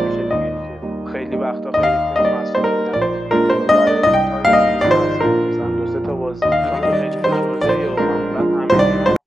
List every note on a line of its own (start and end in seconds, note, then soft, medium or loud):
0.00 0.30 A#1 medium
0.00 0.27 G#3 medium
0.00 0.27 A#3 medium
0.00 0.28 F4 medium
0.00 0.30 D5 loud
0.31 0.80 D#2 medium
0.31 1.54 D#5 medium
0.82 1.27 G3 soft
0.82 1.27 A#3 soft
0.82 1.28 D#4 soft
1.32 1.72 G3 soft
1.32 1.72 A#3 soft
1.32 1.72 D#4 medium
1.74 2.16 D#2 medium
1.74 1.85 D#5 loud
1.83 2.15 F5 loud
2.16 2.54 G3 medium
2.16 2.53 A#3 medium
2.16 2.54 D#4 medium
2.16 2.26 D#5 loud
2.25 2.55 D5 medium
2.55 2.91 G3 medium
2.55 2.91 A#3 medium
2.55 2.91 D#4 medium
2.55 2.65 C5 loud
2.64 2.93 A#4 medium
2.93 3.32 A#1 medium
2.93 3.03 D5 loud
3.02 3.32 C5 loud
3.31 3.67 G#3 medium
3.31 3.67 A#3 medium
3.31 3.50 D4 medium
3.31 3.50 F4 medium
3.31 3.51 A#4 loud
3.50 3.69 C5 loud
3.69 4.03 G#3 medium
3.69 4.03 A#3 medium
3.69 4.03 D4 medium
3.69 3.88 D#5 loud
3.87 4.05 D5 loud
4.03 4.43 C2 medium
4.03 4.14 D#5 loud
4.13 4.43 G5 loud
4.45 4.80 G3 medium
4.45 4.81 A#3 medium
4.45 4.81 D#4 medium
4.45 4.54 F5 loud
4.53 4.82 D#5 loud
4.81 5.21 G#1 medium
4.81 5.18 F3 medium
4.81 5.18 G#3 medium
4.81 5.19 D#4 medium
4.81 4.92 D5 loud
4.91 5.21 C5 loud
5.20 5.51 A#2 medium
5.20 5.55 F3 soft
5.20 6.00 D4 medium
5.20 6.00 F4 medium
5.20 6.04 A#4 medium
5.62 5.91 F2 medium
6.05 6.33 A#1 medium
6.42 6.84 D#2 medium
6.42 6.53 D#5 loud
6.52 6.84 F5 loud
6.83 7.21 D#3 medium
6.83 7.21 G3 medium
6.83 7.21 D#4 medium
6.83 6.94 D#5 medium
6.93 7.24 D5 medium
7.24 7.59 D#3 soft
7.24 7.59 G3 medium
7.24 7.59 D#4 medium
7.24 7.34 C5 loud
7.32 7.61 A#4 medium
7.61 7.99 A#1 medium
7.61 7.71 D5 loud
7.69 7.98 C5 loud
7.97 8.33 F3 medium
7.97 8.33 G#3 medium
7.97 8.37 D4 medium
7.97 8.50 F4 medium
7.97 8.53 A#4 medium
8.38 8.69 F3 medium
8.38 8.69 G#3 medium
8.38 8.69 D4 medium
8.70 9.07 C2 medium
8.70 9.04 D#3 medium
8.70 9.04 G3 medium
8.70 9.05 D#4 medium
8.70 8.79 C5 loud
8.79 9.07 D5 loud
9.06 9.16 G#1 medium
9.06 9.16 F3 medium
9.06 9.16 G#3 soft
9.06 9.16 D#4 medium
9.06 9.16 C5 loud